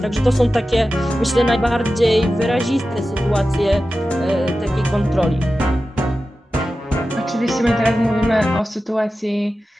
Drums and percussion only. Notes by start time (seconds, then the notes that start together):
0.16 high bongo, high timbale, maracas
0.35 high bongo, high conga, maracas
0.54 high bongo, high conga, high timbale, maracas
0.73 high bongo, low bongo, high conga, high timbale, maracas
0.91 high conga, high timbale, maracas
1.10 high bongo, maracas
1.29 high timbale, maracas
1.48 high bongo, high conga, high timbale, maracas
1.66 high conga, maracas
1.85 high bongo, high conga, low conga, high timbale, maracas
2.04 high conga, low conga, maracas
2.23 high bongo, low bongo, high conga, high timbale, low timbale, maracas
2.41 high conga, high timbale, maracas
2.60 high bongo, high conga, high timbale, maracas
2.79 high bongo, high conga, high timbale, maracas
2.98 high bongo, high conga, maracas
3.17 high bongo, high conga, high timbale, maracas
3.35 high bongo, maracas
3.54 high bongo, high conga, high timbale, maracas
3.73 high bongo, low bongo, high timbale, maracas
3.91 high timbale, maracas
4.10 high bongo, high conga, maracas
4.29 high conga, high timbale, maracas
4.48 high bongo, high conga, high timbale, maracas
4.67 high conga, maracas
4.85 high bongo, high conga, low conga, high timbale, maracas
5.04 high conga, low conga, maracas
5.22 high bongo, low bongo, high conga, high timbale, low timbale, maracas
5.41 high conga, high timbale, maracas
5.60 low bongo, low conga, high timbale, maracas
5.98 low bongo, low conga, high timbale, maracas
6.54 low bongo, low conga, high timbale, maracas
6.91 low bongo, low conga, high timbale, maracas
7.10 high bongo, high conga, high timbale, maracas
7.29 high bongo, high conga, maracas
7.48 high bongo, high conga, high timbale, maracas
7.67 high bongo, high conga, high timbale, maracas
7.85 high bongo, high conga, low conga, high timbale, maracas
8.04 high conga, low conga, maracas
8.23 high bongo, low bongo, high conga, high timbale, maracas
8.41 high bongo, high conga, maracas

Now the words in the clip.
Także to są takie, myślę, najbardziej wyraziste sytuacje e, takiej kontroli. Oczywiście my teraz mówimy o sytuacji